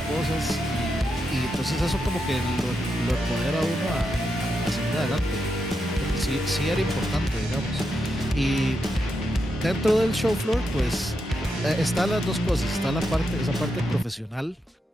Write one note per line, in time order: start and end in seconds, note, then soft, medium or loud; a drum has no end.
0.00 0.18 D1 loud
0.00 0.21 D2 loud
0.00 0.21 D2 medium
0.00 0.21 A2 medium
0.00 0.21 A2 loud
0.00 0.22 D3 loud
0.00 0.21 A3 loud
0.00 0.21 F4 loud
0.00 0.50 F5 loud
0.22 0.45 D1 medium
0.22 0.47 D2 medium
0.22 0.47 A2 loud
0.22 0.48 D3 loud
0.22 0.47 A3 medium
0.22 0.51 F4 medium
0.22 open hi-hat medium
0.48 0.70 D1 medium
0.48 0.73 D2 loud
0.48 0.74 A2 loud
0.48 0.74 D3 loud
0.48 1.00 A3 medium
0.48 1.03 F4 medium
0.48 0.86 F5 loud
0.48 snare loud
0.48 open hi-hat medium
0.63 snare soft
0.74 0.96 E1 medium
0.74 0.99 D2 medium
0.74 0.99 A2 medium
0.74 0.99 D3 loud
0.74 open hi-hat medium
0.86 0.99 E5 loud
0.99 1.44 F1 loud
0.99 1.25 F2 loud
0.99 1.26 C3 loud
0.99 1.27 F3 medium
0.99 2.30 A3 loud
0.99 2.30 C4 loud
0.99 2.29 F4 loud
0.99 2.55 A5 loud
0.99 kick loud
0.99 open hi-hat medium
1.16 snare soft
1.27 1.52 F2 medium
1.27 1.52 C3 medium
1.27 1.54 F3 loud
1.27 open hi-hat medium
1.53 1.75 D2 medium
1.53 1.78 F2 loud
1.53 1.79 C3 loud
1.53 1.80 F3 loud
1.53 snare loud
1.53 open hi-hat medium
1.79 2.01 F1 medium
1.79 2.04 F2 loud
1.79 2.05 C3 loud
1.79 2.05 F3 loud
1.79 kick medium
1.79 open hi-hat medium
1.92 kick medium
2.05 2.27 F1 loud
2.05 2.30 F2 medium
2.05 2.31 C3 loud
2.05 2.31 F3 medium
2.05 kick loud
2.05 open hi-hat loud
2.30 2.53 F1 medium
2.30 2.56 F2 loud
2.30 2.56 C3 loud
2.30 2.57 F3 loud
2.30 2.56 A3 medium
2.30 2.56 C4 medium
2.30 2.55 F4 medium
2.30 open hi-hat medium
2.57 2.79 A1 loud
2.57 2.82 F2 loud
2.57 2.82 C3 loud
2.57 2.82 F3 loud
2.57 2.82 A3 medium
2.57 2.83 C4 medium
2.57 2.83 F4 medium
2.57 snare loud
2.57 open hi-hat medium
2.83 3.05 A#1 medium
2.83 3.08 A#2 loud
2.83 3.08 F3 loud
2.83 3.10 A#3 loud
2.83 4.14 D4 loud
2.83 4.13 F4 loud
2.83 4.16 A#4 loud
2.83 open hi-hat medium
3.09 3.53 A#1 loud
3.09 3.33 A#2 medium
3.09 3.34 F3 medium
3.09 3.35 A#3 loud
3.09 3.47 D5 loud
3.09 kick loud
3.09 crash loud
3.24 snare soft
3.34 3.58 A#2 loud
3.34 3.60 F3 loud
3.34 3.60 A#3 loud
3.34 open hi-hat medium
3.49 3.87 D5 loud
3.60 3.83 G2 medium
3.60 3.86 A#2 loud
3.60 3.87 F3 loud
3.60 3.88 A#3 loud
3.60 snare loud
3.60 open hi-hat medium
3.87 4.09 A#1 medium
3.87 4.12 A#2 loud
3.87 4.12 F3 loud
3.87 4.12 A#3 loud
3.87 4.13 E5 loud
3.87 open hi-hat medium
4.01 kick medium
4.13 4.35 A#1 loud
4.13 4.37 A#2 medium
4.13 4.38 F3 medium
4.13 4.38 A#3 loud
4.13 4.40 D4 medium
4.13 4.39 F4 loud
4.13 4.38 A#4 loud
4.13 4.65 F5 loud
4.13 kick loud
4.13 open hi-hat medium
4.39 4.61 A#1 medium
4.39 4.64 A#2 loud
4.39 4.64 F3 medium
4.39 4.64 A#3 medium
4.39 5.19 D4 medium
4.39 4.91 F4 medium
4.39 4.90 A#4 medium
4.39 open hi-hat medium
4.65 4.87 A#1 medium
4.65 4.90 A#2 loud
4.65 4.90 F3 loud
4.65 4.91 A#3 loud
4.65 4.93 D5 loud
4.65 snare loud
4.65 open hi-hat medium
4.91 5.13 A1 medium
4.91 5.16 A#2 medium
4.91 5.16 F3 medium
4.91 5.17 A#3 loud
4.91 6.96 A#4 medium
4.91 open hi-hat medium
5.17 5.61 G1 loud
5.17 5.41 G2 loud
5.17 5.42 D3 medium
5.17 5.43 G3 loud
5.17 6.47 A#3 loud
5.17 6.47 D4 loud
5.17 6.46 G4 loud
5.17 kick loud
5.17 open hi-hat medium
5.32 snare soft
5.43 5.68 G2 medium
5.43 5.68 D3 medium
5.43 5.69 G3 loud
5.43 open hi-hat medium
5.69 5.92 F2 medium
5.69 5.94 G2 loud
5.69 5.94 D3 loud
5.69 5.95 G3 loud
5.69 snare loud
5.69 open hi-hat medium
5.95 6.18 G1 medium
5.95 6.19 G2 medium
5.95 6.20 D3 loud
5.95 6.20 G3 loud
5.95 kick medium
5.95 open hi-hat medium
6.10 kick medium
6.20 6.44 G1 loud
6.20 6.46 G2 medium
6.20 6.47 D3 medium
6.20 6.47 G3 loud
6.20 kick loud
6.20 open hi-hat medium
6.47 6.70 G1 medium
6.47 6.72 G2 medium
6.47 6.72 D3 medium
6.47 6.73 G3 loud
6.47 6.73 A#3 medium
6.47 6.73 D4 medium
6.47 6.72 G4 medium
6.47 open hi-hat medium
6.51 6.72 G2 medium
6.73 6.96 G1 medium
6.73 6.98 G2 medium
6.73 6.99 D3 loud
6.73 6.99 G3 loud
6.73 7.26 A#3 medium
6.73 7.26 D4 medium
6.73 7.26 G4 loud
6.73 high tom medium
6.89 snare medium
6.99 7.23 G1 medium
6.99 7.24 G2 medium
6.99 7.25 D3 medium
6.99 7.25 G3 loud
6.99 snare medium
7.14 floor tom medium
7.26 7.39 D1 medium
7.26 7.38 D2 loud
7.26 7.38 A2 loud
7.26 kick loud
7.26 crash loud
7.39 7.53 D1 medium
7.39 7.51 D2 medium
7.39 7.51 A2 medium
7.52 7.66 D1 medium
7.52 7.63 D2 medium
7.52 7.63 A2 medium
7.52 ride medium
7.64 7.79 D1 medium
7.64 7.77 D2 medium
7.64 7.77 A2 medium
7.78 7.92 D1 medium
7.78 7.90 D2 medium
7.78 7.91 A2 medium
7.78 snare loud
7.78 ride loud
7.91 8.05 D1 medium
7.91 8.03 D2 medium
7.91 8.03 A2 medium
8.04 8.17 D1 medium
8.04 8.17 D2 medium
8.04 8.17 A2 medium
8.04 ride medium
8.18 8.30 D1 medium
8.18 8.29 D2 medium
8.18 8.30 A2 medium
8.18 snare soft
8.31 8.43 D1 medium
8.31 8.44 D2 medium
8.31 8.44 A2 medium
8.31 kick loud
8.31 ride loud
8.44 8.57 C2 loud
8.44 8.55 C3 medium
8.44 8.56 G3 loud
8.56 8.70 C2 medium
8.56 8.69 C3 loud
8.56 8.69 G3 loud
8.56 ride medium
8.69 8.83 D1 medium
8.69 8.82 D2 medium
8.69 8.82 A2 medium
8.83 8.96 D1 medium
8.83 8.94 D2 medium
8.83 8.95 A2 medium
8.83 snare loud
8.83 ride medium
8.95 9.09 D1 medium
8.95 9.08 D2 medium
8.95 9.08 A2 loud
8.95 kick loud
9.09 9.22 D1 medium
9.09 9.20 D2 medium
9.09 9.21 A2 medium
9.09 ride medium
9.22 9.35 D1 medium
9.22 9.34 D2 medium
9.22 9.35 A2 medium
9.35 9.60 D1 medium
9.35 9.56 D2 medium
9.35 9.57 A2 medium
9.35 kick medium
9.35 ride medium
9.61 9.74 D1 medium
9.61 9.74 D2 medium
9.61 9.74 A2 medium
9.61 ride medium
9.75 9.87 D1 medium
9.75 9.87 D2 medium
9.75 9.88 A2 medium
9.87 10.00 D1 medium
9.87 10.00 D2 medium
9.87 10.00 A2 medium
9.87 snare loud
9.87 ride loud
10.01 10.13 D1 medium
10.01 10.12 D2 medium
10.01 10.13 A2 medium
10.13 10.26 D1 medium
10.13 10.25 D2 medium
10.13 10.26 A2 medium
10.13 ride medium
10.26 10.39 D1 medium
10.26 10.39 D2 medium
10.26 10.40 A2 medium
10.26 snare soft
10.40 muted distorted electric guitar stroke medium
10.40 muted picked electric bass stroke soft
10.40 ride loud
10.53 10.65 A#1 medium
10.53 10.65 A#2 medium
10.53 10.65 F3 loud
10.53 kick loud
10.66 10.78 D1 medium
10.66 10.78 D2 medium
10.66 10.77 A2 medium
10.66 ride medium
10.79 10.91 A1 loud
10.79 10.91 A2 loud
10.79 10.91 E3 loud
10.79 kick loud
10.92 11.16 D1 medium
10.92 11.13 D2 medium
10.92 11.13 A2 medium
10.92 snare loud
10.92 ride loud
11.19 ride medium
11.31 11.43 F1 loud
11.31 11.43 F2 medium
11.31 11.44 C3 loud
11.31 kick loud
11.45 11.57 A#1 medium
11.45 11.57 A#2 medium
11.45 11.57 F3 loud
11.45 kick medium
11.45 crash loud
11.58 11.70 A#1 medium
11.58 11.70 A#2 medium
11.58 11.70 F3 medium
11.71 11.83 A#1 medium
11.71 11.83 A#2 medium
11.71 11.83 F3 medium
11.71 ride medium
11.84 11.96 A#1 medium
11.84 11.95 A#2 medium
11.84 11.96 F3 medium
11.96 12.09 A#1 medium
11.96 12.09 A#2 medium
11.96 12.10 F3 medium
11.96 snare loud
11.96 ride loud
12.10 12.22 A#1 medium
12.10 12.21 A#2 medium
12.10 12.22 F3 medium
12.22 12.35 A#1 medium
12.22 12.35 A#2 medium
12.22 12.35 F3 medium
12.22 ride medium
12.35 12.48 A#1 medium
12.35 12.47 A#2 medium
12.35 12.48 F3 medium
12.48 12.61 A#1 medium
12.48 12.61 A#2 medium
12.48 12.61 F3 medium
12.48 kick loud
12.48 ride loud
12.61 12.74 G1 medium
12.61 12.74 G2 loud
12.61 12.74 D3 loud
12.74 12.87 G2 medium
12.74 12.87 G3 loud
12.74 12.87 D4 loud
12.74 ride medium
12.88 13.00 A#1 medium
12.88 12.99 A#2 medium
12.88 13.00 F3 medium
13.01 13.13 A#1 medium
13.01 13.12 A#2 medium
13.01 13.13 F3 medium
13.01 snare loud
13.01 ride loud
13.13 13.26 A#1 loud
13.13 13.25 A#2 medium
13.13 13.26 F3 medium
13.13 kick loud
13.27 13.39 A#1 medium
13.27 13.38 A#2 medium
13.27 13.38 F3 medium
13.27 ride medium
13.39 13.52 A#1 medium
13.39 13.51 A#2 medium
13.39 13.52 F3 medium
13.53 13.77 A#1 medium
13.53 13.73 A#2 medium
13.53 13.74 F3 medium
13.53 snare medium
13.79 13.91 A#1 medium
13.79 13.90 A#2 medium
13.79 13.90 F3 medium
13.79 high tom medium
13.91 14.03 A#1 medium
13.91 14.03 A#2 medium
13.91 14.03 F3 medium
13.91 high tom medium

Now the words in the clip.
de cosas, y, y entonces eso como que lo, lo empodera a uno a, a, a, seguir adelante, porque sí, sí era importante, digamos, y dentro del show floor, pues eh, está las dos cosas, está la parte, esa parte profesional